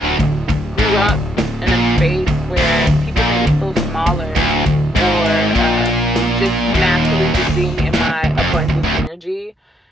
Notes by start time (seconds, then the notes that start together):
Already playing: D1 D2
0.18 D1 D2, kick, ride
0.49 D1 D2, kick, ride
0.78 G#1 G#2, kick, ride
1.08 D1 D2, kick, ride
1.37 D1 D2, snare, ride
1.66 A#1 A#2, kick, ride
1.97 D1 D2, kick, ride
2.26 D1 D2, kick, ride
2.57 D1 D2, kick, crash
2.87 D1 D2, kick, ride
3.16 A#1 A#2, kick, ride
3.46 D1 D2, kick, ride
3.76 D1 D2, snare, ride
4.06 D1 D2, kick, ride
4.36 D1 D2, kick, ride
4.66 D1 D2, kick, ride
4.95 G#1 G#2, kick, ride
5.26 ride
5.55 A#1 A#2, kick, ride
5.85 ride
6.16 snare, ride
6.46 ride
6.75 D#1 D#2, kick, ride
7.05 ride
7.34 D1 D2, kick, crash
7.49 D1 D2, kick
7.79 D1 D2, kick
7.94 D#1 D#2, snare, crash
8.09 muted distorted electric guitar stroke, muted fingered electric bass stroke
8.23 D1 D2, kick
8.38 F1 F2, kick
8.53 D1 D2, kick, crash
8.68 D1 D2, kick
8.83 D1 D2, kick
8.98 D1 D2, kick